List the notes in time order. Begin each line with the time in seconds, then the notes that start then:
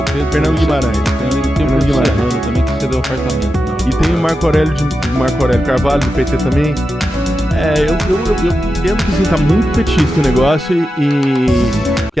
Already playing: G#3 C#4 E4 G#4 C#5 E5 C#6
0.07 C#2, kick, clap, closed hi-hat
0.20 C#2 F#4, closed hi-hat
0.32 C#2 G#3 C#4 E4 C#5, closed hi-hat
0.45 C#2, closed hi-hat
0.57 C#2 E4, kick, closed hi-hat
0.69 C#2 G#3 C#4 E4 C#5, closed hi-hat
0.82 C#2, closed hi-hat
0.94 C#2 G#3 C#4 E4 C#5, closed hi-hat
1.07 C#2 G#3 C#4 E4 C#5, kick, clap, closed hi-hat
1.19 C#2 C#4, closed hi-hat
1.31 C#2, closed hi-hat
1.44 C#2 G#3 C#4 E4 C#5, closed hi-hat
1.56 G#1 G#3 C#4 E4 C#5, kick, closed hi-hat
1.69 G#1, closed hi-hat
1.81 G#1, kick, closed hi-hat
1.93 G#1 G#3 C#4 E4 C#5, closed hi-hat
2.06 C#2, kick, clap, closed hi-hat
2.18 C#2 F#4, closed hi-hat
2.31 C#2 G#3 C#4 E4 C#5, closed hi-hat
2.43 C#2, closed hi-hat
2.55 C#2 E4, kick, closed hi-hat
2.68 C#2 G#3 C#4 E4 C#5, clap, closed hi-hat
2.80 C#2, closed hi-hat
2.92 C#2, closed hi-hat
3.05 C#2 G#3 C#4 E4 C#5, clap, closed hi-hat
3.17 C#2 G#3 B3 C#4 E4 C#5, closed hi-hat
3.30 C#2, closed hi-hat
3.42 C#2 G#3 C#4 E4 B4, closed hi-hat
3.54 B1 F#3 B3 D4 F#4 B4 D5 F#5 D6, kick, closed hi-hat
3.67 B1 D4, closed hi-hat
3.79 B1 F#3, closed hi-hat
3.91 A1 F#3 B3 D4 F#4 B4, closed hi-hat
4.04 B1 F#3, kick, clap, closed hi-hat
4.16 B1 G#4 B4, closed hi-hat
4.29 B1 F#3 B3 D4 B4, closed hi-hat
4.41 B1 D4, closed hi-hat
4.53 B1 F#3 F#4, kick, closed hi-hat
4.66 B1 F#3 B3 D4 B4, closed hi-hat
4.78 B1 F#3, closed hi-hat
4.91 B1 F#3 B3 D4 F#4 B4, closed hi-hat
5.03 B1 F#3 B3 D4 B4, kick, clap, closed hi-hat
5.15 B1 E4 B4, closed hi-hat
5.28 B1 F#3, closed hi-hat
5.40 B1 F#3 B3 D4 B4, closed hi-hat
5.53 F#1 F#3 B3 D4 B4 E6, kick, closed hi-hat
5.65 F#1 D4, closed hi-hat
5.78 F#1 F#3, kick, closed hi-hat
5.90 F#1 F#3 B3 D4 F#4 B4, closed hi-hat
6.02 B1 F#3, kick, clap, closed hi-hat
6.15 B1 E4 B4, closed hi-hat
6.27 B1 F#3 B3 D4 B4, closed hi-hat
6.39 B1 D4, closed hi-hat
6.52 B1 F#3 D4, kick, closed hi-hat
6.64 B1 F#3 B3 D4 B4, closed hi-hat
6.77 B1 F#3, closed hi-hat
6.89 B1 F#3 B3 D4 F#4 B4, closed hi-hat
7.01 A1 F#3 B3 D4 B4, kick, clap, closed hi-hat
7.14 A1 C#4 B4, closed hi-hat
7.26 A1 F#3, closed hi-hat
7.39 A1 F#3 B3 D4 B4, closed hi-hat
7.51 E1 E3 F#3 B3 E4 G#4 F#5 G#5, kick, closed hi-hat
7.63 E1 G#3, closed hi-hat
7.76 E1 E3, closed hi-hat
7.88 D1 F#3 B3 E4 G#4, closed hi-hat
8.01 E1 E3, kick, clap, closed hi-hat
8.13 E1 E4 F#4, closed hi-hat
8.25 E1 E3 F#3 B3 E4 G#4, closed hi-hat
8.38 E1 G#3, closed hi-hat
8.50 E1 E3 E4, kick, closed hi-hat
8.63 E1 F#3 G#3 B3 E4 G#4, closed hi-hat
8.75 E1 E3, closed hi-hat
8.87 E1 F#3 B3 E4 G#4, closed hi-hat
9.00 E1 E3 F#3 B3 E4 G#4, kick, clap, closed hi-hat
9.12 E1 D4 E4, closed hi-hat
9.25 E1 E3, closed hi-hat
9.37 E1 F#3 G#3 B3 E4 G#4, closed hi-hat
9.49 B1 E3 F#3 B3 E4 F#4 G#4, kick, closed hi-hat
9.62 B1 G#3, closed hi-hat
9.74 B1 E3, kick, closed hi-hat
9.87 B1 F#3 B3 E4 F#4 G#4, closed hi-hat
9.99 E1 E3, kick, clap, closed hi-hat
10.12 E1 E4 G#4, closed hi-hat
10.24 E1 E3 F#3 B3 E4 G#4, closed hi-hat
10.36 E1 G#3, closed hi-hat
11.11 high tom
11.23 mid tom
11.36 mid tom
11.48 A1 E3 A3 C#4 E4 B4 C#5 E5 A5 C#6, kick, closed hi-hat, crash
11.60 A1 B3, closed hi-hat, high conga
11.73 A1 E3, closed hi-hat
11.85 E1 A3 C#4 E4 B4 C#5, closed hi-hat
11.98 A1 E3, kick, clap, closed hi-hat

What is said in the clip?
O Pedro Fernando Guimarães. é, o Fernando, tem o Fernando Pedro Guimarães. Serrano também que cedeu apartamento, né? o E tem o. Marco Aurélio, de, Marco Aurélio Carvalho, do PT também. É, eu, eu, eu, entendo que sim, tá muito petista o negócio e, e que